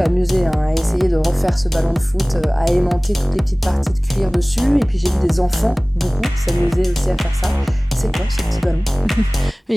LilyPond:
<<
  \new Staff \with { instrumentName = "Analog synth bass" } { \clef bass \time 4/4 \key fis \minor \tempo 4 = 126 r8 fis,,8 r8 a,,8 r8 fis,,8 r8 fis,,8 | r8 fis,,8 r8 fis,,8 r8 fis,,8 r8 cis,8 | r8 fis,,8 r8 a,,8 r8 cis,8 r8 a,,8 | r8 fis,,8 r8 fis,,8 r8 fis,,8 r8 cis,8 |
r8 fis,,8 r8 a,,8 r8 fis,,8 r8 fis,,8 | }
  \new DrumStaff \with { instrumentName = "Drums" } \drummode { \time 4/4 bd8 <hho toml>8 bd8 hho8 bd8 hho8 bd8 hho8 | bd8 <hho toml>8 bd8 <hho toml>8 bd16 hho16 hho8 bd8 hho8 | bd8 <hho toml>8 bd8 hho8 bd8 hho8 bd8 hho8 | bd8 <hho toml>8 <hc bd>8 <hho toml>8 bd16 hho16 hho8 <hc bd>8 hho8 |
bd8 <hho toml>8 <hc bd>8 <hc hho>8 bd8 hho8 <hc bd>8 hho8 | }
>>